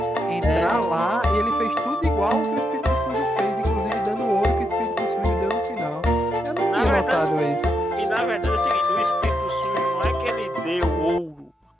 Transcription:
Already playing: A#2 A#3 A4 A5
0.01 D5 F5, shaker
0.14 D4 A#4 D5 F5 A5, bombo rim
0.20 G4 G5
0.41 A#3 A#4 D5 F5 A5, bombo rim, bombo low, shaker
0.47 A#4
0.52 A4 F5
0.57 D5, bombo rim
0.70 F3 A#4 C5 D5 F5 A#5, bombo rim
0.75 A#4
0.82 shaker
0.96 A#3 A#4 C5 D5 F5 C6, shaker
1.10 D5 F5
1.23 D3 A4 D5 F5 D6, bombo rim, bombo low, shaker
1.50 D4 A4 D5 F5, shaker
1.63 F5, shaker
1.76 F4 A4 D5 F5, bombo rim
1.90 shaker
2.03 D4 A4 D5 F5 A#5, bombo low, shaker
2.08 A5
2.17 D5 F5
2.29 A3 A4 D5 F5, bombo rim
2.44 shaker
2.56 D4 A4 C5 D5 F5, bombo rim, shaker
2.70 D5 F5, bombo rim
2.83 C3 E4 G4 C5 E5 G5 C6, bombo rim, bombo low, shaker
2.99 bombo rim
3.09 E4 A4 C5 E5 G5, bombo rim
3.13 A5
3.22 E4 C5 G5, shaker
3.36 C4 E4 G4 A4 C5 E5 G5, bombo rim
3.40 G4
3.63 C4 E4 G4 A4 C5 E5 G5, bombo rim, bombo low, shaker
3.67 A5
3.76 E4 C5 G5, bombo rim
3.89 E4 G4 A4 C5 E5 G5, bombo rim
3.97 G4
4.05 shaker
4.16 C4 E4 G4 A4 C5 E5 G5, shaker
4.22 G4
4.29 E4 C5 G5
4.42 F2 A4 C5 F5, bombo rim, bombo low, shaker
4.58 bombo rim
4.70 A4 C5 F5 A5, bombo rim
4.83 C5 F5, shaker
4.91 A4 A5
4.97 C4 F4 G4 A4 C5 F5 G5, bombo rim
5.23 C4 F4 A4 C5 F5 A#5, bombo rim, bombo low, shaker
5.29 A5
5.37 C5 F5, bombo rim
5.51 A4 C5 F5, bombo rim
5.64 shaker
5.76 C4 F4 A4 C5 F5, shaker
5.91 C5 F5
6.04 A#2 A#4 D5 F5 A#5, bombo rim, bombo low, shaker
6.30 A4 A#4 D5 F5 A5, bombo rim
6.45 D5 F5, shaker
6.57 D4 F4 G4 A#4 D5 F5 G5, bombo rim
6.84 D4 F4 A#4 D5 F5 A5, bombo rim, bombo low, shaker
6.91 A4
6.98 D5 F5, bombo rim
7.11 A4 A#4 D5 F5 G5, bombo rim
7.18 G4
7.25 shaker
7.37 D4 F4 A#4 D5 F5, shaker
7.41 F5
7.50 D5 F5
7.64 F2 A4 C5 F5, bombo rim, bombo low, shaker
7.69 A5
7.91 A4 C5 F5 G5
7.98 G4
8.04 C5 F5, shaker
8.17 C4 F4 A4 C5 F5, bombo rim
8.31 shaker
8.43 C4 F4 A4 C5 D5 F5 D6, bombo rim, bombo low, shaker
8.58 C5 F5, bombo rim
8.69 A4 C5 F5, bombo rim, shaker
8.83 bombo rim, shaker
8.95 C4 F4 A4 C5 F5
9.09 C5 F5
9.22 C3 E4 G4 C5 C#5 E5 C6, bombo rim, bombo low, shaker
9.27 C5 C6
9.37 bombo rim
9.48 E4 C5 E5 C6, bombo rim
9.61 E4 E5 C6, shaker
9.74 C4 E4 G4 C5 E5 C6, bombo rim
9.99 E4 C5 E5 C6, shaker
10.04 C4 E4 G4, bombo rim, bombo low
10.14 E4 E5 C6, bombo rim
10.26 E4 G4 C5 E5 C6, bombo rim
10.42 shaker
10.54 C4 E4 G4 C5 E5 C6, shaker
10.67 E4 E5 C6
10.80 F2 A4 C5 F5 A#5, bombo rim, bombo low, shaker
10.86 A5
11.08 A4 C5 F5, bombo rim

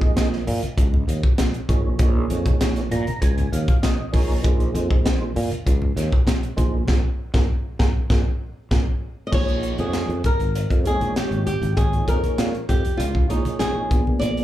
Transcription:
Already playing: F3 A#3 D#4 G#4 D#5
0.01 kick
0.16 A#1, snare, closed hi-hat
0.33 snare
0.47 A#2, open hi-hat, low conga
0.63 muted fretless electric bass stroke, closed hi-hat, high conga
0.77 C#2, kick, closed hi-hat
0.94 high conga, low conga
1.08 D#2, closed hi-hat
1.23 kick, high conga
1.38 A#1, snare, closed hi-hat
1.54 closed hi-hat
1.68 A#1 F3 A#3 D#4 G#4 C#5, kick, closed hi-hat, high conga, low conga
1.98 A#1 F3 A#3 D#4 G#4 C#5, kick, closed hi-hat
2.30 F2, closed hi-hat
2.46 kick, closed hi-hat, high conga
2.61 A#1, snare, closed hi-hat
2.76 snare, closed hi-hat
2.91 A#2 A#5, closed hi-hat, low conga
3.07 muted fretless electric bass stroke, closed hi-hat, high conga
3.22 C#2 G#5, kick, closed hi-hat
3.38 closed hi-hat, high conga, low conga
3.52 D#2 F5, closed hi-hat
3.68 kick, closed hi-hat, high conga
3.82 A#1 D#5, snare, closed hi-hat
4.12 A#1 F3 A#3 D#4 G#4 A#4 C#5, kick, open hi-hat, high conga, low conga
4.43 A#1 F3 A#3 D#4 G#4 C5, kick, closed hi-hat
4.60 closed hi-hat
4.75 F2, closed hi-hat
4.91 kick, high conga
5.05 A#1, snare, closed hi-hat
5.36 A#2, open hi-hat, low conga
5.51 muted fretless electric bass stroke, closed hi-hat, high conga
5.66 C#2, kick, closed hi-hat
5.82 high conga, low conga
5.97 D#2, snare, closed hi-hat
6.12 kick, high conga
6.27 A#1, snare, closed hi-hat
6.43 closed hi-hat
6.57 A#1 F3 A#3 D#4 G#4 C5, kick, closed hi-hat, high conga, low conga
6.87 A#1 F4 G#4 A#4, kick, snare, low conga
7.34 A#1 F4 G#4 A#4, kick, snare, low conga
7.79 A#1 F4 G#4 A#4, kick, snare, low conga
8.10 A#1 F4 G#4 A#4, kick, snare, low conga
8.71 A#1 F4 G#4 A#4, kick, snare, low conga
9.27 D#5
9.32 A#1 F3 A#3 D#4 G#4 C#5, kick, crash
9.49 closed hi-hat
9.63 closed hi-hat
9.78 F2 G#4, closed hi-hat, high conga
9.93 snare, closed hi-hat
10.08 F2, closed hi-hat
10.24 A#4, kick, closed hi-hat, high conga, low conga
10.39 G#1, closed hi-hat
10.55 closed hi-hat
10.70 F2, kick, closed hi-hat, high conga
10.84 F3 G#3 A#3 D#4 G#4 C#5, closed hi-hat
11.01 A#1, closed hi-hat, high conga
11.16 G4, snare, closed hi-hat
11.31 G#1, closed hi-hat
11.46 G4, closed hi-hat, low conga
11.61 G#1, closed hi-hat, high conga
11.76 F3 A#3 D#4 G#4 C#5, kick, closed hi-hat
11.93 closed hi-hat
12.08 F2 A#4, kick, closed hi-hat
12.24 closed hi-hat, high conga
12.38 A#2, snare, closed hi-hat
12.55 closed hi-hat
12.69 F2 G4, kick, closed hi-hat, high conga, low conga
12.85 closed hi-hat
12.97 C#2 F4, closed hi-hat
13.15 kick, high conga
13.29 A#1 F3 A#3 D#4 G#4 C#5, closed hi-hat
13.45 closed hi-hat, high conga
13.59 A#1 G#4, snare, closed hi-hat
13.76 muted fretless electric bass stroke
13.90 A#1 F3 A#3 B3 D4 G#4, kick, closed hi-hat, low conga
14.07 high conga
14.19 A#1 D5, closed hi-hat
14.37 closed hi-hat

